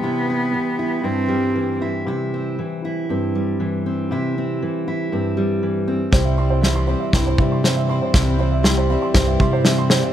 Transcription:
<<
  \new Staff \with { instrumentName = "Upright piano" } { \time 4/4 \key c \major \tempo 4 = 118 r1 | r1 | r1 | c''16 e''16 c'''16 c''16 e''16 c'''16 c''16 e''16 c'''16 c''16 e''16 c'''16 c''16 e''16 c'''16 c''16 |
e''8 c''16 e''16 c'''16 c''16 e''16 c'''16 c''16 e''16 c'''16 c''16 e''16 c'''16 c''16 e''16 | }
  \new Staff \with { instrumentName = "Twelve-string acoustic guitar" } { \time 4/4 \key c \major r1 | r1 | r1 | <c e g c' e'>8 <g c' e'>8 <e g c' e'>8 <g c' e'>8 <c e g c' e'>8 <g c' e'>8 <e g c' e'>8 <g c' e'>8 |
<c e g c' e'>8 <g c' e'>8 <e g c' e'>8 <g c' e'>8 <c e g c' e'>8 <g c' e'>8 <e g c' e'>8 <g c' e'>8 | }
  \new Staff \with { instrumentName = "Cello" } { \time 4/4 \key c \major b2 c'4. r8 | r1 | r1 | r1 |
r1 | }
  \new Staff \with { instrumentName = "Steel-string acoustic guitar" } { \clef bass \time 4/4 \key c \major << { <g e'>8 e'4 e'8 e'8 g4 e'8 | e'8 c'4 e'8 c'8 g4 c'8 | e'8 c'4 e'8 c'8 g4 c'8 | r8 c'8 g8 c'4 g8 c'4 |
r8 c'8 g8 c'4 g8 c'4 | } \\ { c4 e4 g,4 e4 | c4 e4 g,4 e4 | c4 e4 g,4 e4 | c4 e4 g,4 e4 |
c4 e4 g,4 e4 | } >> }
  \new Staff \with { instrumentName = "Fingered electric bass" } { \clef bass \time 4/4 \key c \major r1 | r1 | r1 | c,2 c,8 c4. |
c,2 c,8 c4. | }
  \new DrumStaff \with { instrumentName = "Drums" } \drummode { \time 4/4 r4 r4 r4 r4 | r4 r4 r4 r4 | r4 r4 r4 r4 | <bd sn>4 sn4 <bd sn>8 bd8 sn4 |
<bd sn>4 sn4 <bd sn>8 bd8 sn8 sn8 | }
>>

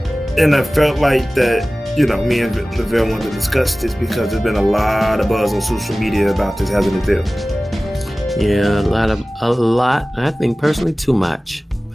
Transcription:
<<
  \new Staff \with { instrumentName = "Vibraphone" } { \time 4/4 \key f \major \tempo 4 = 133 c''8 d''4. g''4 f''8 d''8 | d''4 r2. | r4 ees''8 f''8 g''8 g''4 f''16. aes''32 | a''8 bes''8 g''8 a''8 bes''4. r8 |
c''8 d''4. c''8 ees''8 f''8 g''8~ | g''2. r4 | }
  \new Staff \with { instrumentName = "Tonewheel organ" } { \time 4/4 \key f \major << { <a' c'' g''>2.~ <a' c'' g''>8 <bes' d'' bes''>8~ | <bes' d'' bes''>1 | <a' c'' g''>2.~ <a' c'' g''>8 <bes' d'' bes''>8~ | <bes' d'' bes''>1 |
<c'' f'' a''>2.~ <c'' f'' a''>8 <bes' ees'' bes''>8 | r1 | } \\ { f'1~ | f'1~ | f'1~ | f'1 |
g'1 | r1 | } >> }
  \new Staff \with { instrumentName = "Upright piano" } { \time 4/4 \key f \major r1 | r2. g''8 f''8 | r1 | r1 |
r1 | r1 | }
  \new Staff \with { instrumentName = "Upright piano" } { \time 4/4 \key f \major <g a c' f'>16 r16 <g a c' d'>8 r16 <g a c' f'>16 r16 <g a c' f'>8 r16 <g a c' f'>8 r16 <g a c' g'>16 <f bes d' f'>8~ | <f bes d' f'>16 r16 <f bes d' f'>8 r16 <f bes d' g'>16 r16 <f bes d' g'>8 r16 <f bes d' f'>8 r16 <f bes d' f'>8 r16 | <g a c' f'>16 r16 <g a c' f'>8 r16 <g a c' f'>16 r16 <g a c' f'>8 r16 <g a c' g'>8 r16 <g a c' ees'>16 <f bes d' f'>8~ | <f bes d' f'>16 r16 <f bes d' f'>8 r16 <f bes d' f'>16 r16 <f bes d' f'>8 r16 <f bes d' g'>8 r16 <f bes d' g'>8 r16 |
<g a c' f'>16 r16 <g a c' f'>8 r16 <g a c' g'>16 r16 <g a c' f'>8 r16 <g a c' f'>8 r16 <g a c' g'>16 <g bes ees' g'>8 | r1 | }
  \new Staff \with { instrumentName = "Fingered electric bass" } { \clef bass \time 4/4 \key f \major f,,8. f,,16 f,8 c,8 r8 c,8 a,,8 bes,,8 | bes,,8. bes,,16 bes,8 f,8 r8 bes,,8 r16 bes,,16 ees,,16 e,,16 | f,,8. f,,16 f,8 c,8 r8 c,8 a,,8 bes,,8 | bes,,8. bes,,16 bes,8 f,8 r8 bes,,4 e,,8 |
f,,8. f,,16 f,8 c,8 r8 c,8 d,8 ees,8 | r1 | }
  \new DrumStaff \with { instrumentName = "Drums" } \drummode { \time 4/4 <hh bd>8 <hh bd>8 <hh sn>16 sn16 <hh bd>8 <hh bd>8 <hh bd>16 hh16 <hh sn>8 <hh bd>8 | hh8 <hh bd>8 <hh sn>16 sn16 <hh bd>8 <hh bd>8 <hh bd sn>16 hh16 <hh sn>16 hh16 <hh bd>8 | <hh bd>8 <hh bd>8 <hh sn>16 sn16 <hh bd>8 <hh bd>8 <hh bd sn>16 hh16 <hh sn>16 hh16 <hh bd>8 | hh8 <hh bd>8 <hh sn>16 sn16 hh8 <hh bd>8 <hh bd sn>8 <hh sn>16 hh16 <hh bd>8 |
<hh bd>8 <hh bd>8 <hh sn>16 sn16 <hh bd>16 sn16 <hh bd>8 <hh bd>8 <hh sn>16 hh16 <hh bd>8 | <cymc bd>4 r4 r4 r8 sn16 sn16 | }
>>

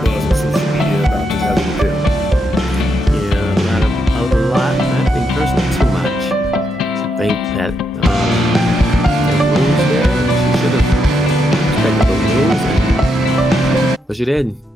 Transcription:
<<
  \new Staff \with { instrumentName = "Upright piano" } { \time 4/4 \key d \mixolydian \tempo 4 = 120 r8 c''8 d''8 e''8 fis''8. fis''8. d''8 | d''8 c''8 a'4. r4. | r8 c''8 d''8 e''8 fis''8. fis''8. e''8 | c''8 d''8 e''4. r4. |
f''4 g''4 f''8. d''8. c''8 | b'8 d''2 r4. | e''4 fis''4 e''8. d''8. c''8 | }
  \new Staff \with { instrumentName = "Clean electric guitar" } { \time 4/4 \key d \mixolydian <fis a d'>8 <fis a>8 <fis a>8 <fis a d'>8 <fis a>8 <fis a d'>8 <fis a>8 <fis a>8 | <fis a d'>8 <fis a>8 <fis a>8 <fis a d'>8 <fis a>8 <fis a d'>8 a8 <g c' e'>8 | <g c' e'>8 <g c'>8 <g c'>8 <g c' e'>8 <g c'>8 <g c' e'>8 c'8 <g c'>8 | <g c' e'>8 <g c'>8 <g c'>8 <g c' e'>8 <g c'>8 <g c' e'>8 <g c'>8 <g c'>8 |
<f a d'>8 <f a d'>4 <a d'>4 <a d'>8 <f a d'>8 <a d'>8 | <fis b d'>8 <fis b d'>4 <b d'>4 <b d'>8 <fis b d'>8 <g c' e'>8 | <g c' e'>8 <g c' e'>4 <c' e'>4 <c' e'>8 <g c' e'>8 <c' e'>8 | }
  \new Staff \with { instrumentName = "Overdriven electric guitar" } { \time 4/4 \key d \mixolydian r1 | r1 | r1 | r1 |
<bes, f d'>4 <bes, f d'>8 <f d'>8 <bes, f d'>4 <bes, f d'>8 <f bes d'>8 | <b, fis b d'>4 <b, fis b d'>8 <fis b d'>8 <b, fis b d'>4 <b, fis b d'>8 <a, e a c' e'>8 | <a, e a c' e'>4 <a, e a c' e'>8 <a c' e'>8 <e a c' e'>4 <e a c' e'>8 <a c' e'>8 | }
  \new Staff \with { instrumentName = "Picked electric bass" } { \clef bass \time 4/4 \key d \mixolydian d,8 d4. d,4. d8 | d,16 r16 c,4. d16 r16 fis,4 c,8 | c,8 c4. c,4. c8 | r1 |
bes,4. bes,16 bes,16 d2 | b,4. b,16 b,16 d4. a,8~ | a,4. a,16 a,16 c2 | }
  \new DrumStaff \with { instrumentName = "Drums" } \drummode { \time 4/4 <hho bd>8 <hho bd>8 <hho sn>8 hho8 <hho bd>8 hho8 <hho sn>8 <hho bd>8 | <hho bd>8 <hho bd>8 <hho sn>8 hho8 <hho bd>8 <hho bd>8 <hho sn>8 <hho bd>8 | <hho bd>8 <hho bd>8 <hho sn>8 hho8 <hho bd>8 hho8 <hho sn>8 <hho bd>8 | r4 r4 r4 r4 |
<cymc bd>8 <hho sn>8 <hho sn>8 <hho bd>16 bd16 <hho bd>8 hho8 <hho sn>8 hho8 | <hho bd>8 hho8 <hho sn>8 <hho bd>16 bd16 <hho bd>8 hho8 <hho sn>8 hho8 | <hho bd>8 <hho sn>8 <hho sn>8 <hho bd>16 bd16 <hho bd>8 hho8 <hho sn>8 hho8 | }
>>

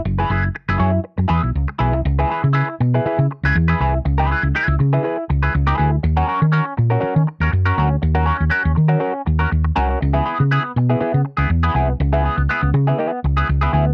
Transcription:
<<
  \new Staff \with { instrumentName = "Clean electric guitar" } { \time 4/4 \key cis \dorian \tempo 4 = 121 r16 <e' gis' b'>16 <e' gis' b'>16 r8 <e' gis' b'>16 <e' gis' cis''>8 r8 <e' gis' b'>8 r8 <e' gis' b'>8 | r16 <e' gis' b'>16 <e' gis' b'>16 r16 <e' gis' b'>8 r16 <e' gis' b'>16 <e' gis' b'>8 r16 <e' gis' b'>16 r16 <e' gis' b'>16 <e' gis' b'>16 r16 | r16 <e' gis' b'>16 <e' gis' b'>16 r16 <e' gis' b'>8 r16 <e' gis' b'>16 <e' gis' b'>8 r16 <e' gis' b'>16 r16 <e' gis' b'>16 <e' gis' b'>16 r16 | r16 <cis' fis' ais'>16 <cis' fis' ais'>16 r16 <cis' fis' ais'>8 r16 <cis' fis' ais'>16 <cis' fis' ais'>8 r16 <cis' fis' ais'>16 r16 <cis' fis' ais'>16 <cis' fis' ais'>16 r16 |
r16 <cis' fis' ais'>16 <cis' fis' ais'>16 r16 <cis' fis' ais'>8 r16 <cis' fis' ais'>16 <cis' fis' ais'>8 r16 <cis' fis' ais'>16 r8 <cis' fis' ais'>16 <cis' fis' ais'>16 | r16 <b e' gis'>16 <b e' gis'>16 r16 <b e' gis'>8 r16 <b e' gis'>16 <b e' gis'>8 r16 <b e' gis'>16 r16 <b e' gis'>16 <b e' gis'>16 r16 | r16 <b e' gis'>16 <b e' gis'>16 r16 <b e' gis'>8 r16 <b e' gis'>16 <b e' gis'>8 r16 <b e' gis'>16 r16 <b e' gis'>16 <b e' gis'>16 r16 | }
  \new Staff \with { instrumentName = "Fingered electric bass" } { \clef bass \time 4/4 \key cis \dorian fis,,8 fis,,8 r16 fis,,16 fis,8 r16 fis,16 e,16 b,,16 cis,16 r16 b,,16 bis,,16 | cis,8 r16 cis8 r16 b,8 r16 cis16 r16 cis,16 e,8 bis,,8 | cis,8. cis,16 r16 cis,16 cis8 r8 cis,8 cis,8 d,8 | dis,8 r16 dis8 r16 ais,8 r16 dis16 r16 dis,16 fis,8 d,8 |
dis,8. dis,16 r16 dis,16 dis8 r8 dis,8 dis,8 bis,,8 | cis,8 r16 cis8 r16 b,8 r16 cis16 r16 cis,16 e,8 bis,,8 | cis,8. cis,16 r16 cis,16 cis8 r8 cis,8 cis,8 d,8 | }
>>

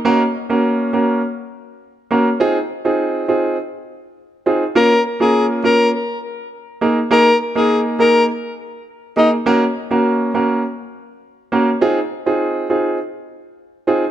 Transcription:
<<
  \new Staff \with { instrumentName = "Alto saxophone" } { \time 4/4 \key ges \lydian \tempo 4 = 102 r1 | r1 | bes'8 r16 aes'8 r16 bes'8 r2 | bes'8 r16 aes'8 r16 bes'8 r4. ees'16 r16 |
r1 | r1 | }
  \new Staff \with { instrumentName = "Grand piano" } { \time 4/4 \key ges \lydian <bes des' ges' bes'>16 r8 <bes des' ges' bes'>8. <bes des' ges' bes'>8 r4. <bes des' ges' bes'>16 r16 | <c' ees' f' aes'>16 r8 <c' ees' f' aes'>8. <c' ees' f' aes'>8 r4. <c' ees' f' aes'>16 r16 | <bes des' f' bes'>16 r8 <bes des' f' bes'>8. <bes des' f' bes'>8 r4. <bes ees' aes' bes'>16 r16 | <bes ees' aes' bes'>16 r8 <bes ees' aes' bes'>8. <bes ees' aes' bes'>8 r4. <bes ees' aes' bes'>16 r16 |
<bes des' ges' bes'>16 r8 <bes des' ges' bes'>8. <bes des' ges' bes'>8 r4. <bes des' ges' bes'>16 r16 | <c' ees' f' aes'>16 r8 <c' ees' f' aes'>8. <c' ees' f' aes'>8 r4. <c' ees' f' aes'>16 r16 | }
>>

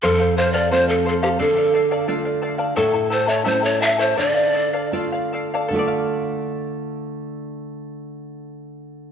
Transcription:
<<
  \new Staff \with { instrumentName = "Charango" } { \time 2/4 \key d \minor \tempo 4 = 82 <a' c'' f''>16 <c'' f''>16 <a' c'' f''>16 <a' c'' f''>16 <a' c'' f''>16 <c'' f''>16 <a' c'' f''>16 <a' c'' f''>16 | <a' d'' f''>16 <d'' f''>16 <a' d'' f''>16 <a' d'' f''>16 <a' d'' f''>16 <d'' f''>16 <a' d'' f''>16 <a' d'' f''>16 | <e' a' cis'' e'' a''>16 <e' a' a''>16 <e' a' e'' a''>16 <e' a' cis'' e'' a''>16 <e' a' e'' a''>16 <e' a' a''>16 <e' a' e'' a''>16 <e' a' cis'' e'' a''>16 | <a' d'' f''>16 <d'' f''>16 <a' d'' f''>16 <a' d'' f''>16 <a' d'' f''>16 <d'' f''>16 <a' d'' f''>16 <a' d'' f''>16 |
<a' d'' f''>2~ | <a' d'' f''>2 | }
  \new Staff \with { instrumentName = "Pan flute" } { \time 2/4 \key d \minor a'8 c''16 d''16 c''16 a'16 a'16 g'16 | a'4 r4 | a'8 c''16 cis''16 c''16 cis''16 e''16 c''16 | d''4 r4 |
r2 | r2 | }
  \new Staff \with { instrumentName = "Nylon-string guitar" } { \time 2/4 \key d \minor f,4 <f a c'>4 | d4 <a d' f'>4 | a,4 <a cis' e'>4 | d4 <a d' f'>4 |
<d a f' d'' a''>2~ | <d a f' d'' a''>2 | }
>>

